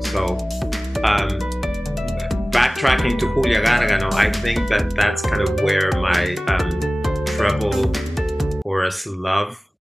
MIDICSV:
0, 0, Header, 1, 5, 480
1, 0, Start_track
1, 0, Key_signature, 1, "minor"
1, 0, Tempo, 451128
1, 1735, Time_signature, 4, 2, 24, 8
1, 9171, End_track
2, 0, Start_track
2, 0, Title_t, "Harp"
2, 0, Program_c, 0, 46
2, 0, Note_on_c, 0, 66, 72
2, 0, Note_on_c, 0, 71, 78
2, 0, Note_on_c, 0, 74, 94
2, 175, Note_on_c, 0, 76, 72
2, 1010, Note_off_c, 0, 74, 0
2, 1014, Note_on_c, 0, 74, 74
2, 1491, Note_off_c, 0, 71, 0
2, 1495, Note_on_c, 0, 71, 71
2, 1689, Note_off_c, 0, 66, 0
2, 1730, Note_off_c, 0, 74, 0
2, 1735, Note_on_c, 0, 74, 115
2, 2008, Note_off_c, 0, 76, 0
2, 2096, Note_on_c, 0, 76, 77
2, 2935, Note_on_c, 0, 67, 71
2, 3171, Note_off_c, 0, 71, 0
2, 3176, Note_on_c, 0, 71, 91
2, 3413, Note_off_c, 0, 71, 0
2, 3417, Note_on_c, 0, 71, 72
2, 3651, Note_off_c, 0, 74, 0
2, 3655, Note_on_c, 0, 74, 94
2, 3929, Note_off_c, 0, 76, 0
2, 4015, Note_on_c, 0, 76, 74
2, 4851, Note_off_c, 0, 71, 0
2, 4856, Note_on_c, 0, 71, 87
2, 5331, Note_off_c, 0, 67, 0
2, 5335, Note_on_c, 0, 67, 76
2, 5575, Note_on_c, 0, 72, 105
2, 5620, Note_off_c, 0, 74, 0
2, 5639, Note_off_c, 0, 71, 0
2, 5849, Note_off_c, 0, 76, 0
2, 5934, Note_on_c, 0, 74, 83
2, 6776, Note_on_c, 0, 66, 71
2, 6839, Note_off_c, 0, 67, 0
2, 7016, Note_on_c, 0, 69, 87
2, 7252, Note_off_c, 0, 69, 0
2, 7256, Note_on_c, 0, 69, 74
2, 7492, Note_off_c, 0, 72, 0
2, 7496, Note_on_c, 0, 72, 97
2, 7851, Note_off_c, 0, 74, 0
2, 7856, Note_on_c, 0, 74, 77
2, 8691, Note_off_c, 0, 69, 0
2, 8695, Note_on_c, 0, 69, 76
2, 9171, Note_off_c, 0, 66, 0
2, 9171, Note_off_c, 0, 69, 0
2, 9171, Note_off_c, 0, 72, 0
2, 9171, Note_off_c, 0, 74, 0
2, 9171, End_track
3, 0, Start_track
3, 0, Title_t, "Synth pluck"
3, 0, Program_c, 1, 84
3, 1735, Note_on_c, 1, 40, 87
3, 1976, Note_on_c, 1, 50, 76
3, 2201, Note_off_c, 1, 40, 0
3, 2214, Note_on_c, 1, 40, 79
3, 2456, Note_on_c, 1, 55, 93
3, 2681, Note_off_c, 1, 40, 0
3, 2693, Note_on_c, 1, 40, 77
3, 3162, Note_off_c, 1, 40, 0
3, 3175, Note_on_c, 1, 40, 94
3, 3176, Note_off_c, 1, 50, 0
3, 3401, Note_off_c, 1, 40, 0
3, 3414, Note_on_c, 1, 40, 75
3, 3643, Note_off_c, 1, 40, 0
3, 3656, Note_off_c, 1, 55, 0
3, 3656, Note_on_c, 1, 40, 86
3, 3895, Note_on_c, 1, 50, 81
3, 4122, Note_off_c, 1, 40, 0
3, 4135, Note_on_c, 1, 40, 78
3, 4375, Note_on_c, 1, 55, 92
3, 4601, Note_off_c, 1, 40, 0
3, 4614, Note_on_c, 1, 40, 79
3, 5080, Note_off_c, 1, 40, 0
3, 5092, Note_on_c, 1, 40, 89
3, 5095, Note_off_c, 1, 50, 0
3, 5319, Note_off_c, 1, 40, 0
3, 5332, Note_on_c, 1, 40, 71
3, 5573, Note_on_c, 1, 50, 83
3, 5574, Note_off_c, 1, 40, 0
3, 5575, Note_off_c, 1, 55, 0
3, 5816, Note_on_c, 1, 54, 76
3, 6043, Note_off_c, 1, 50, 0
3, 6056, Note_on_c, 1, 50, 72
3, 6294, Note_on_c, 1, 60, 104
3, 6520, Note_off_c, 1, 50, 0
3, 6533, Note_on_c, 1, 50, 80
3, 7000, Note_off_c, 1, 50, 0
3, 7013, Note_on_c, 1, 50, 88
3, 7016, Note_off_c, 1, 54, 0
3, 7239, Note_off_c, 1, 50, 0
3, 7252, Note_on_c, 1, 50, 77
3, 7480, Note_off_c, 1, 50, 0
3, 7493, Note_on_c, 1, 50, 93
3, 7494, Note_off_c, 1, 60, 0
3, 7735, Note_on_c, 1, 54, 70
3, 7960, Note_off_c, 1, 50, 0
3, 7973, Note_on_c, 1, 50, 82
3, 8215, Note_on_c, 1, 60, 94
3, 8440, Note_off_c, 1, 50, 0
3, 8453, Note_on_c, 1, 50, 75
3, 8921, Note_off_c, 1, 50, 0
3, 8934, Note_on_c, 1, 50, 92
3, 8935, Note_off_c, 1, 54, 0
3, 9162, Note_off_c, 1, 50, 0
3, 9171, Note_off_c, 1, 60, 0
3, 9171, End_track
4, 0, Start_track
4, 0, Title_t, "808-style bass"
4, 0, Program_c, 2, 38
4, 0, Note_on_c, 2, 35, 106
4, 416, Note_on_c, 2, 33, 100
4, 432, Note_off_c, 2, 35, 0
4, 536, Note_on_c, 2, 35, 103
4, 552, Note_off_c, 2, 33, 0
4, 650, Note_off_c, 2, 35, 0
4, 656, Note_on_c, 2, 35, 110
4, 895, Note_on_c, 2, 36, 100
4, 911, Note_off_c, 2, 35, 0
4, 1009, Note_off_c, 2, 36, 0
4, 1015, Note_on_c, 2, 35, 105
4, 1246, Note_off_c, 2, 35, 0
4, 1256, Note_on_c, 2, 35, 104
4, 1716, Note_off_c, 2, 35, 0
4, 1735, Note_on_c, 2, 28, 110
4, 2426, Note_off_c, 2, 28, 0
4, 2455, Note_on_c, 2, 28, 110
4, 2801, Note_off_c, 2, 28, 0
4, 3055, Note_on_c, 2, 28, 107
4, 3171, Note_off_c, 2, 28, 0
4, 3175, Note_on_c, 2, 28, 110
4, 3636, Note_off_c, 2, 28, 0
4, 3655, Note_on_c, 2, 28, 113
4, 4462, Note_off_c, 2, 28, 0
4, 4496, Note_on_c, 2, 28, 102
4, 4841, Note_off_c, 2, 28, 0
4, 4855, Note_on_c, 2, 28, 108
4, 5086, Note_off_c, 2, 28, 0
4, 5095, Note_on_c, 2, 28, 107
4, 5326, Note_off_c, 2, 28, 0
4, 5575, Note_on_c, 2, 38, 108
4, 5934, Note_on_c, 2, 50, 100
4, 5950, Note_off_c, 2, 38, 0
4, 6049, Note_off_c, 2, 50, 0
4, 6295, Note_on_c, 2, 38, 107
4, 6641, Note_off_c, 2, 38, 0
4, 6895, Note_on_c, 2, 38, 104
4, 7010, Note_off_c, 2, 38, 0
4, 7015, Note_on_c, 2, 38, 105
4, 7476, Note_off_c, 2, 38, 0
4, 7495, Note_on_c, 2, 38, 108
4, 8095, Note_on_c, 2, 36, 98
4, 8111, Note_off_c, 2, 38, 0
4, 8215, Note_on_c, 2, 38, 102
4, 8231, Note_off_c, 2, 36, 0
4, 8329, Note_off_c, 2, 38, 0
4, 8335, Note_on_c, 2, 38, 106
4, 8575, Note_on_c, 2, 40, 98
4, 8591, Note_off_c, 2, 38, 0
4, 8689, Note_off_c, 2, 40, 0
4, 8695, Note_on_c, 2, 38, 109
4, 8926, Note_off_c, 2, 38, 0
4, 8935, Note_on_c, 2, 38, 102
4, 9171, Note_off_c, 2, 38, 0
4, 9171, End_track
5, 0, Start_track
5, 0, Title_t, "Drums"
5, 54, Note_on_c, 9, 42, 78
5, 56, Note_on_c, 9, 38, 95
5, 59, Note_on_c, 9, 39, 76
5, 161, Note_off_c, 9, 42, 0
5, 162, Note_off_c, 9, 38, 0
5, 165, Note_off_c, 9, 39, 0
5, 176, Note_on_c, 9, 42, 57
5, 282, Note_off_c, 9, 42, 0
5, 296, Note_on_c, 9, 42, 70
5, 402, Note_off_c, 9, 42, 0
5, 418, Note_on_c, 9, 42, 59
5, 525, Note_off_c, 9, 42, 0
5, 538, Note_on_c, 9, 46, 83
5, 645, Note_off_c, 9, 46, 0
5, 656, Note_on_c, 9, 36, 98
5, 762, Note_off_c, 9, 36, 0
5, 775, Note_on_c, 9, 38, 108
5, 778, Note_on_c, 9, 39, 86
5, 779, Note_on_c, 9, 42, 83
5, 882, Note_off_c, 9, 38, 0
5, 885, Note_off_c, 9, 39, 0
5, 886, Note_off_c, 9, 42, 0
5, 898, Note_on_c, 9, 42, 58
5, 1004, Note_off_c, 9, 42, 0
5, 1012, Note_on_c, 9, 42, 77
5, 1015, Note_on_c, 9, 36, 100
5, 1119, Note_off_c, 9, 42, 0
5, 1122, Note_off_c, 9, 36, 0
5, 1137, Note_on_c, 9, 42, 54
5, 1243, Note_off_c, 9, 42, 0
5, 1255, Note_on_c, 9, 36, 95
5, 1261, Note_on_c, 9, 42, 81
5, 1362, Note_off_c, 9, 36, 0
5, 1367, Note_off_c, 9, 42, 0
5, 1379, Note_on_c, 9, 42, 53
5, 1486, Note_off_c, 9, 42, 0
5, 1495, Note_on_c, 9, 42, 52
5, 1602, Note_off_c, 9, 42, 0
5, 1615, Note_on_c, 9, 42, 82
5, 1722, Note_off_c, 9, 42, 0
5, 1735, Note_on_c, 9, 36, 113
5, 1736, Note_on_c, 9, 42, 80
5, 1842, Note_off_c, 9, 36, 0
5, 1842, Note_off_c, 9, 42, 0
5, 1855, Note_on_c, 9, 42, 54
5, 1961, Note_off_c, 9, 42, 0
5, 1975, Note_on_c, 9, 42, 80
5, 2081, Note_off_c, 9, 42, 0
5, 2096, Note_on_c, 9, 42, 58
5, 2203, Note_off_c, 9, 42, 0
5, 2217, Note_on_c, 9, 42, 72
5, 2323, Note_off_c, 9, 42, 0
5, 2338, Note_on_c, 9, 42, 59
5, 2445, Note_off_c, 9, 42, 0
5, 2455, Note_on_c, 9, 36, 105
5, 2459, Note_on_c, 9, 42, 86
5, 2562, Note_off_c, 9, 36, 0
5, 2565, Note_off_c, 9, 42, 0
5, 2696, Note_on_c, 9, 38, 106
5, 2699, Note_on_c, 9, 39, 87
5, 2700, Note_on_c, 9, 42, 80
5, 2802, Note_off_c, 9, 38, 0
5, 2805, Note_off_c, 9, 39, 0
5, 2806, Note_off_c, 9, 42, 0
5, 2819, Note_on_c, 9, 42, 57
5, 2925, Note_off_c, 9, 42, 0
5, 2932, Note_on_c, 9, 42, 76
5, 3038, Note_off_c, 9, 42, 0
5, 3055, Note_on_c, 9, 36, 93
5, 3056, Note_on_c, 9, 42, 54
5, 3161, Note_off_c, 9, 36, 0
5, 3162, Note_off_c, 9, 42, 0
5, 3175, Note_on_c, 9, 36, 95
5, 3181, Note_on_c, 9, 42, 79
5, 3281, Note_off_c, 9, 36, 0
5, 3288, Note_off_c, 9, 42, 0
5, 3299, Note_on_c, 9, 42, 53
5, 3406, Note_off_c, 9, 42, 0
5, 3412, Note_on_c, 9, 42, 82
5, 3518, Note_off_c, 9, 42, 0
5, 3655, Note_on_c, 9, 36, 117
5, 3655, Note_on_c, 9, 42, 80
5, 3761, Note_off_c, 9, 36, 0
5, 3761, Note_off_c, 9, 42, 0
5, 3774, Note_on_c, 9, 42, 54
5, 3880, Note_off_c, 9, 42, 0
5, 3894, Note_on_c, 9, 42, 76
5, 3895, Note_on_c, 9, 38, 91
5, 3898, Note_on_c, 9, 39, 77
5, 4000, Note_off_c, 9, 42, 0
5, 4002, Note_off_c, 9, 38, 0
5, 4005, Note_off_c, 9, 39, 0
5, 4015, Note_on_c, 9, 42, 56
5, 4122, Note_off_c, 9, 42, 0
5, 4135, Note_on_c, 9, 42, 75
5, 4241, Note_off_c, 9, 42, 0
5, 4257, Note_on_c, 9, 42, 58
5, 4364, Note_off_c, 9, 42, 0
5, 4378, Note_on_c, 9, 46, 84
5, 4484, Note_off_c, 9, 46, 0
5, 4496, Note_on_c, 9, 36, 103
5, 4602, Note_off_c, 9, 36, 0
5, 4615, Note_on_c, 9, 38, 106
5, 4618, Note_on_c, 9, 39, 86
5, 4619, Note_on_c, 9, 42, 82
5, 4721, Note_off_c, 9, 38, 0
5, 4725, Note_off_c, 9, 39, 0
5, 4726, Note_off_c, 9, 42, 0
5, 4738, Note_on_c, 9, 42, 56
5, 4844, Note_off_c, 9, 42, 0
5, 4852, Note_on_c, 9, 42, 76
5, 4855, Note_on_c, 9, 36, 101
5, 4959, Note_off_c, 9, 42, 0
5, 4961, Note_off_c, 9, 36, 0
5, 4977, Note_on_c, 9, 42, 54
5, 5083, Note_off_c, 9, 42, 0
5, 5095, Note_on_c, 9, 36, 93
5, 5101, Note_on_c, 9, 42, 83
5, 5202, Note_off_c, 9, 36, 0
5, 5207, Note_off_c, 9, 42, 0
5, 5219, Note_on_c, 9, 42, 52
5, 5325, Note_off_c, 9, 42, 0
5, 5332, Note_on_c, 9, 42, 83
5, 5438, Note_off_c, 9, 42, 0
5, 5575, Note_on_c, 9, 36, 117
5, 5575, Note_on_c, 9, 42, 82
5, 5681, Note_off_c, 9, 36, 0
5, 5682, Note_off_c, 9, 42, 0
5, 5694, Note_on_c, 9, 42, 52
5, 5800, Note_off_c, 9, 42, 0
5, 5814, Note_on_c, 9, 42, 74
5, 5920, Note_off_c, 9, 42, 0
5, 5935, Note_on_c, 9, 42, 59
5, 6042, Note_off_c, 9, 42, 0
5, 6056, Note_on_c, 9, 42, 69
5, 6162, Note_off_c, 9, 42, 0
5, 6178, Note_on_c, 9, 42, 59
5, 6285, Note_off_c, 9, 42, 0
5, 6295, Note_on_c, 9, 36, 104
5, 6298, Note_on_c, 9, 42, 83
5, 6401, Note_off_c, 9, 36, 0
5, 6405, Note_off_c, 9, 42, 0
5, 6536, Note_on_c, 9, 38, 107
5, 6539, Note_on_c, 9, 39, 82
5, 6540, Note_on_c, 9, 42, 81
5, 6642, Note_off_c, 9, 38, 0
5, 6645, Note_off_c, 9, 39, 0
5, 6646, Note_off_c, 9, 42, 0
5, 6659, Note_on_c, 9, 42, 58
5, 6765, Note_off_c, 9, 42, 0
5, 6773, Note_on_c, 9, 42, 76
5, 6879, Note_off_c, 9, 42, 0
5, 6895, Note_on_c, 9, 36, 92
5, 6896, Note_on_c, 9, 42, 55
5, 7001, Note_off_c, 9, 36, 0
5, 7003, Note_off_c, 9, 42, 0
5, 7015, Note_on_c, 9, 36, 94
5, 7021, Note_on_c, 9, 42, 82
5, 7121, Note_off_c, 9, 36, 0
5, 7128, Note_off_c, 9, 42, 0
5, 7140, Note_on_c, 9, 42, 52
5, 7247, Note_off_c, 9, 42, 0
5, 7253, Note_on_c, 9, 42, 82
5, 7359, Note_off_c, 9, 42, 0
5, 7495, Note_on_c, 9, 36, 117
5, 7496, Note_on_c, 9, 42, 81
5, 7601, Note_off_c, 9, 36, 0
5, 7602, Note_off_c, 9, 42, 0
5, 7615, Note_on_c, 9, 42, 52
5, 7721, Note_off_c, 9, 42, 0
5, 7734, Note_on_c, 9, 42, 76
5, 7736, Note_on_c, 9, 38, 91
5, 7739, Note_on_c, 9, 39, 77
5, 7841, Note_off_c, 9, 42, 0
5, 7842, Note_off_c, 9, 38, 0
5, 7845, Note_off_c, 9, 39, 0
5, 7855, Note_on_c, 9, 42, 58
5, 7961, Note_off_c, 9, 42, 0
5, 7975, Note_on_c, 9, 42, 71
5, 8082, Note_off_c, 9, 42, 0
5, 8097, Note_on_c, 9, 42, 61
5, 8204, Note_off_c, 9, 42, 0
5, 8218, Note_on_c, 9, 46, 85
5, 8324, Note_off_c, 9, 46, 0
5, 8335, Note_on_c, 9, 36, 105
5, 8441, Note_off_c, 9, 36, 0
5, 8454, Note_on_c, 9, 38, 107
5, 8457, Note_on_c, 9, 39, 86
5, 8458, Note_on_c, 9, 42, 81
5, 8560, Note_off_c, 9, 38, 0
5, 8563, Note_off_c, 9, 39, 0
5, 8564, Note_off_c, 9, 42, 0
5, 8578, Note_on_c, 9, 42, 59
5, 8684, Note_off_c, 9, 42, 0
5, 8692, Note_on_c, 9, 42, 75
5, 8695, Note_on_c, 9, 36, 100
5, 8798, Note_off_c, 9, 42, 0
5, 8801, Note_off_c, 9, 36, 0
5, 8817, Note_on_c, 9, 42, 54
5, 8923, Note_off_c, 9, 42, 0
5, 8935, Note_on_c, 9, 36, 89
5, 8941, Note_on_c, 9, 42, 82
5, 9041, Note_off_c, 9, 36, 0
5, 9047, Note_off_c, 9, 42, 0
5, 9059, Note_on_c, 9, 42, 52
5, 9166, Note_off_c, 9, 42, 0
5, 9171, End_track
0, 0, End_of_file